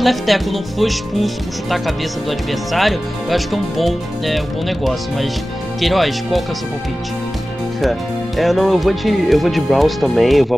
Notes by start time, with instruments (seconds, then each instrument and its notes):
Already playing: tine electric piano F3 D#4 G4 G#4 A#4, string section F3 G#3 D#4 G5, violin section D#4 C5 G5
0.03 muted clean electric guitar stroke, snare, closed hi-hat, muted conga
0.15 tine electric piano F3 D#4 G4 G#4, fingered electric bass F3, clean electric guitar G#3 D#4 G4, open hi-hat
0.28 fingered electric bass F3, muted clean electric guitar stroke, closed hi-hat, high conga
0.40 fingered electric bass F3, clean electric guitar G#3 D#4 G4, kick, snare
0.53 tine electric piano F3 D#4 G4 G#4, muted clean electric guitar stroke, closed hi-hat, high conga
0.65 fingered electric bass A#1, tine electric piano A#2 G#3 D4 B4, string section G#3 A#3 D4, muted clean electric guitar stroke, open hi-hat, low conga
0.72 tine electric piano C5
0.78 clean electric guitar D4 G#4 C5, closed hi-hat
0.90 clean electric guitar D4 G#4 C5, kick, closed hi-hat, muted conga, low conga
1.03 fingered electric bass A#1, closed hi-hat, muted conga
1.14 fingered electric bass A#2, clean electric guitar D4 G#4 D5, open hi-hat, high conga
1.28 clean electric guitar D4 G#4 D5, closed hi-hat
1.39 fingered electric bass F2, muted clean electric guitar stroke, kick, snare, muted conga
1.53 clean electric guitar D4 G#4 C5, closed hi-hat, high conga
1.64 tine electric piano A#2 G#3 D4 C5, fingered electric bass A#2, violin section D4 C5 F5, clean electric guitar D4 G#4 C5, open hi-hat, low conga
1.76 muted clean electric guitar stroke, closed hi-hat, high conga
1.88 fingered electric bass A#1, clean electric guitar D4 G#4 C5, kick, closed hi-hat
2.03 muted clean electric guitar stroke, snare, closed hi-hat
2.13 tine electric piano A#2 G#3 D4 C5, fingered electric bass A#2, muted clean electric guitar stroke, open hi-hat
2.27 fingered electric bass A#2, clean electric guitar D4 G#4 D5, closed hi-hat, high conga
2.39 fingered electric bass A#2, muted clean electric guitar stroke, kick, snare
2.51 tine electric piano A#2 G#3 D4 G#4, clean electric guitar D4 G#4 C5, closed hi-hat, muted conga, high conga
2.64 fingered electric bass A1, muted clean electric guitar stroke, open hi-hat, low conga
2.76 muted clean electric guitar stroke, closed hi-hat
2.87 fingered electric bass A#1, tine electric piano A#2 G#3 C#4 C5, clean electric guitar D4 G#4 C5, kick, closed hi-hat, muted conga, low conga
2.95 tine electric piano D4
3.02 fingered electric bass A#1, closed hi-hat
3.12 fingered electric bass A#2, clean electric guitar D4 G#4 C5, open hi-hat, high conga
3.26 clean electric guitar D4 G#4 C5, closed hi-hat
3.38 fingered electric bass F2, kick, snare
3.51 clean electric guitar D4 G#4 C5, closed hi-hat, high conga
3.62 tine electric piano A#2 G#3 D4 C5, fingered electric bass A#2, clean electric guitar D4 G#4 C5, open hi-hat, low conga
3.75 muted clean electric guitar stroke, closed hi-hat, high conga
3.86 fingered electric bass A#1, muted clean electric guitar stroke, kick, closed hi-hat
4.00 clean electric guitar D4 G#4 C5, snare, closed hi-hat
4.11 tine electric piano A#2 G#3 D4 C5 F5, fingered electric bass A#2, muted clean electric guitar stroke, open hi-hat
4.25 fingered electric bass A#2, muted clean electric guitar stroke, closed hi-hat, high conga
4.37 fingered electric bass G#1, tine electric piano C5, muted clean electric guitar stroke, kick, snare
4.50 tine electric piano A#2 G#3 D4 C5, muted clean electric guitar stroke, high tom, high conga
4.62 fingered electric bass A1, mid tom, low conga
4.75 muted clean electric guitar stroke, floor tom
4.86 fingered electric bass A#1, tine electric piano A#2 A#3 F4 C5, string section F3 A#3 C4, clean electric guitar F4 A#4 C5, violin section G4 G5, kick, crash, muted conga, low conga
4.99 fingered electric bass A#1, muted conga
5.11 tine electric piano A#2 A#3 F4 C5, fingered electric bass A#2, clean electric guitar F4 A#4 D5, open hi-hat, high conga
5.25 clean electric guitar F4 A#4 D5
5.36 fingered electric bass A#1, muted clean electric guitar stroke, kick, snare, closed hi-hat
5.49 clean electric guitar F4 A#4 C5, muted conga, high conga
5.60 tine electric piano A#2 A#3 F4 C5, fingered electric bass A#2, clean electric guitar F4 A#4 C5, open hi-hat, low conga
5.74 muted clean electric guitar stroke, high conga
5.85 fingered electric bass F2, clean electric guitar F4 A#4 C5, kick, closed hi-hat
5.99 muted clean electric guitar stroke, snare
6.10 fingered electric bass A#2, muted clean electric guitar stroke, open hi-hat
6.24 clean electric guitar F4 A#4 D5, high conga
6.35 fingered electric bass A#1, muted clean electric guitar stroke, kick, snare, closed hi-hat
6.48 clean electric guitar F4 A#4 C5, high conga
6.60 fingered electric bass A#2, muted clean electric guitar stroke, open hi-hat, low conga
6.73 muted clean electric guitar stroke
6.84 fingered electric bass A#1, tine electric piano A#2 A#3 F4 C5, clean electric guitar F4 A#4 C5, kick, closed hi-hat, muted conga, low conga
6.98 fingered electric bass A#1, muted conga
7.09 tine electric piano A#2 A#3 F4 C5, fingered electric bass A#2, clean electric guitar F4 A#4 C5, open hi-hat, high conga
7.22 clean electric guitar F4 A#4 C5
7.34 fingered electric bass A#1, muted clean electric guitar stroke, kick, snare, closed hi-hat, muted conga
7.47 clean electric guitar F4 A#4 C5, muted conga, high conga
7.58 tine electric piano A#2 A#3 F4 C5, fingered electric bass A#2, clean electric guitar F4 A#4 C5, open hi-hat, low conga
7.71 muted clean electric guitar stroke, high conga
7.82 fingered electric bass F2, violin section F4 F5, muted clean electric guitar stroke, kick, closed hi-hat
7.96 clean electric guitar F4 A#4 C5, snare, muted conga
8.08 tine electric piano A#2 A#3 F4 C5, fingered electric bass A#2, muted clean electric guitar stroke, open hi-hat
8.21 muted clean electric guitar stroke, high conga
8.32 fingered electric bass A#1, clean electric guitar F4 A#4 C5, kick, snare, closed hi-hat, muted conga
8.45 muted clean electric guitar stroke, high conga
8.57 fingered electric bass F2, tine electric piano F3 C4 D#4 G#4, string section D#4 G#4, violin section G#4 G#5, muted clean electric guitar stroke, open hi-hat, low conga
8.71 clean electric guitar D#4 G#4 C5
8.83 clean electric guitar D#4 G#4 C5, kick, closed hi-hat, low conga
8.95 fingered electric bass F1, muted conga
9.06 fingered electric bass F2, tine electric piano F3 C4 D#4 G#4, clean electric guitar D#4 G#4 D5, open hi-hat, high conga
9.20 clean electric guitar D#4 G#4 D5
9.32 fingered electric bass F1, muted clean electric guitar stroke, kick, snare, closed hi-hat
9.44 clean electric guitar D#4 G#4 C5, muted conga, high conga
9.56 fingered electric bass F2, tine electric piano F3 C4 D#4 G#4, clean electric guitar D#4 G#4 C5, open hi-hat, low conga
9.69 muted clean electric guitar stroke, high conga
9.80 fingered electric bass C2, clean electric guitar D#4 G#4 C5, kick, closed hi-hat, muted conga
9.94 muted clean electric guitar stroke, muted conga
10.06 fingered electric bass F2, muted clean electric guitar stroke, open hi-hat
10.19 clean electric guitar D#4 G#4 D5, high conga
10.31 fingered electric bass F1, muted clean electric guitar stroke, kick, snare, closed hi-hat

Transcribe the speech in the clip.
left tackle não for expulso por chutar a cabeça do adversário, eu acho que é um bom, é, um bom negócio. Mas, Queiroz, qual que é o seu palpite? É, não, eu vou de eu vou de Browns também, eu vou